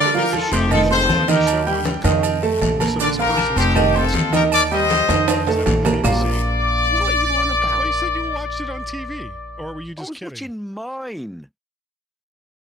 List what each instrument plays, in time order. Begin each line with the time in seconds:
Already playing: grand piano D3 D4 D5, trumpet section A#4 D5
0.14 grand piano F3 F4 F5, trumpet section G4 A#4, high conga, maracas
0.33 trumpet section F4 A4, high conga, low agogo, short guiro, maracas
0.52 upright bass F1, grand piano C4 C5 C6, trumpet section D#4 G4, high conga, low agogo, short guiro, maracas
0.71 grand piano D#3 D#4 D#5, trumpet section F4 A4, high conga, low conga, low agogo, long guiro, maracas
0.90 grand piano C4 C5 C6, trumpet section A4 C5, high conga, maracas
1.09 upright bass D#2, high conga, low agogo, short guiro, maracas
1.28 grand piano D#3 D#4 D#5, trumpet section G4 A#4, high conga, low agogo, short guiro, maracas
1.47 low agogo, long guiro, maracas
1.67 grand piano G3 G4 G5, high conga, maracas
1.85 high conga, low agogo, short guiro, maracas
2.04 upright bass F2, grand piano D#3 D#4 D#5, high conga, low agogo, short guiro, maracas
2.23 high conga, low agogo, long guiro, maracas
2.43 grand piano A3 A4 A5, high conga, maracas
2.61 upright bass A#1, high conga, low timbale, low agogo, short guiro, maracas
2.80 grand piano A#3 A#4 A#5, high conga, low agogo, short guiro, maracas
2.99 grand piano D3 D4 D5, trumpet section A#4 D5, low agogo, long guiro, maracas
3.19 grand piano F3 F4 F5, trumpet section G4 A#4, high conga, maracas
3.37 high conga, low agogo, short guiro, claves, maracas
3.56 upright bass F1, grand piano C4 C5 C6, trumpet section D#4 G4, high conga, low agogo, short guiro, maracas
3.75 grand piano D#3 D#4 D#5, high conga, low conga, low agogo, long guiro, claves, maracas
3.95 grand piano C4 C5 C6, trumpet section F4 A4, high conga, maracas
4.14 upright bass D#2, high conga, low agogo, short guiro, maracas
4.33 grand piano D#3 D#4 D#5, trumpet section G4 A#4, high conga, low agogo, short guiro, maracas
4.52 trumpet section A#4 D5, high conga, low agogo, long guiro, claves, maracas
4.71 grand piano G3 G4 G5, trumpet section C5 D#5, high conga, maracas
4.90 high conga, low agogo, short guiro, maracas
5.09 upright bass F2, grand piano D#3 D#4 D#5, high conga, high timbale, low agogo, short guiro, maracas
5.28 high conga, high timbale, low agogo, long guiro, claves, maracas
5.47 grand piano A3 A4 A5, high conga, high timbale, maracas
5.66 upright bass A#1, high conga, low timbale, low agogo, short guiro, maracas
5.85 grand piano A#3 A#4 A#5, high conga, low timbale, low agogo, short guiro, claves, maracas
6.04 upright bass A#1, grand piano A#3 F4 A#4 D5 F5 A#5, trumpet section D5, low conga, low timbale, long guiro, claves, maracas